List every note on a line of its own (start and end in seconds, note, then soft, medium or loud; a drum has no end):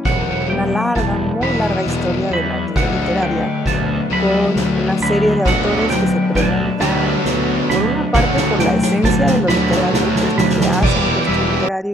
0.05 0.72 E1 medium
0.05 2.31 E2 medium
0.05 0.48 E3 medium
0.05 2.73 E3 medium
0.05 0.48 F#3 medium
0.05 10.79 F#3 medium
0.05 0.48 B3 medium
0.05 2.73 E4 medium
0.05 10.79 B4 medium
0.05 0.49 F#5 medium
0.05 kick medium
0.05 snare soft
0.05 crash medium
0.50 0.91 E3 medium
0.50 0.91 F#3 medium
0.50 1.87 B3 medium
0.50 0.96 G5 medium
0.50 ride medium
0.95 1.29 E1 medium
0.95 1.36 E3 medium
0.95 1.36 F#3 medium
0.95 2.76 E4 medium
0.95 1.42 A5 medium
0.95 kick medium
0.95 snare soft
0.95 ride medium
1.41 1.74 E1 medium
1.41 2.28 E3 medium
1.41 2.30 E3 medium
1.41 2.29 F#3 medium
1.41 2.29 B3 medium
1.41 2.32 B5 medium
1.41 ride medium
1.86 2.19 E1 medium
1.86 3.20 B3 medium
1.86 snare medium
1.86 ride medium
2.31 2.64 E2 medium
2.31 2.71 E3 medium
2.31 2.76 E3 medium
2.31 2.72 F#3 medium
2.31 2.76 B5 medium
2.31 ride medium
2.76 3.42 D2 medium
2.76 5.47 D3 medium
2.76 3.18 D3 medium
2.76 10.79 D3 medium
2.76 3.18 F#3 medium
2.76 3.19 A3 medium
2.76 10.79 D4 medium
2.76 3.18 F#5 medium
2.76 kick medium
2.76 snare medium
2.76 ride medium
3.21 3.62 D3 medium
3.21 3.62 F#3 medium
3.21 4.55 A3 medium
3.21 3.67 G5 medium
3.21 ride medium
3.66 3.99 D2 medium
3.66 4.07 D3 medium
3.66 4.07 F#3 medium
3.66 5.92 B3 medium
3.66 4.08 A5 medium
3.66 kick medium
3.66 snare medium
3.66 ride medium
4.10 4.44 D2 loud
4.10 4.98 D3 medium
4.10 4.98 F#3 medium
4.10 5.01 F#3 medium
4.10 4.98 A3 loud
4.10 4.98 B5 medium
4.10 ride medium
4.56 4.89 D2 medium
4.56 5.46 A3 medium
4.56 snare medium
4.56 ride medium
5.00 5.34 D2 medium
5.00 5.42 D3 medium
5.00 5.47 F#3 medium
5.00 5.42 F#3 medium
5.00 5.47 B5 loud
5.00 ride medium
5.46 6.12 D2 medium
5.46 5.88 D3 loud
5.46 6.79 D3 medium
5.46 5.88 F#3 loud
5.46 5.88 B3 loud
5.46 5.90 F#5 medium
5.46 kick loud
5.46 snare medium
5.46 crash loud
5.90 6.31 D3 medium
5.90 6.31 F#3 medium
5.90 7.25 B3 medium
5.90 6.36 G5 medium
5.90 snare medium
5.90 ride medium
6.35 6.68 D2 medium
6.35 6.76 D3 medium
6.35 6.76 F#3 medium
6.35 9.03 D4 medium
6.35 6.78 A5 medium
6.35 kick medium
6.35 snare medium
6.35 ride medium
6.80 7.13 D2 loud
6.80 7.67 D3 medium
6.80 7.69 D3 medium
6.80 7.67 F#3 loud
6.80 7.68 B3 medium
6.80 7.69 B5 medium
6.80 snare medium
6.80 ride medium
7.25 7.58 D2 medium
7.25 8.59 B3 medium
7.25 snare medium
7.25 ride medium
7.70 8.03 D2 medium
7.70 8.13 D3 medium
7.70 8.10 D3 medium
7.70 8.11 F#3 medium
7.70 8.14 B5 medium
7.70 snare loud
7.70 ride medium
8.14 8.80 D2 medium
8.14 8.56 D3 medium
8.14 10.38 D3 medium
8.14 8.57 F#3 loud
8.14 8.57 A3 loud
8.14 8.60 F#5 medium
8.14 kick loud
8.14 snare medium
8.37 snare loud
8.59 8.99 D3 medium
8.59 8.99 F#3 medium
8.59 9.93 A3 medium
8.59 9.05 G5 medium
8.59 snare loud
8.82 snare loud
9.02 9.37 D2 medium
9.02 9.44 D3 medium
9.02 9.44 F#3 medium
9.02 10.83 B3 medium
9.02 9.48 A5 medium
9.02 kick medium
9.02 snare medium
9.26 snare loud
9.47 9.82 D2 loud
9.47 10.35 D3 medium
9.47 10.35 F#3 medium
9.47 10.38 F#3 medium
9.47 10.36 A3 loud
9.47 10.34 B5 loud
9.47 snare loud
9.71 snare loud
9.94 10.27 D2 medium
9.94 10.83 A3 medium
9.94 snare loud
10.16 snare loud
10.37 10.71 D2 medium
10.37 10.78 D3 medium
10.37 10.78 F#3 medium
10.37 10.83 F#3 medium
10.37 10.80 B5 medium
10.37 snare loud
10.49 snare loud
10.61 snare loud
10.71 snare loud
10.82 11.13 E1 medium
10.82 11.69 E2 medium
10.82 11.27 E3 loud
10.82 11.27 G3 loud
10.82 11.27 B3 loud
10.82 11.29 E4 loud
10.82 11.69 G4 medium
10.82 11.28 G4 loud
10.82 11.28 B4 loud
10.82 11.69 D5 medium
10.82 11.27 D5 medium
10.82 11.69 E5 medium
10.82 11.69 B5 medium
10.82 kick loud
10.82 crash loud
11.27 11.58 E1 medium
11.27 11.69 E3 medium
11.27 11.69 G3 medium
11.27 11.69 B3 loud
11.27 11.69 E4 medium
11.27 11.69 G4 medium
11.27 11.69 B4 medium
11.27 11.69 E5 medium
11.27 ride medium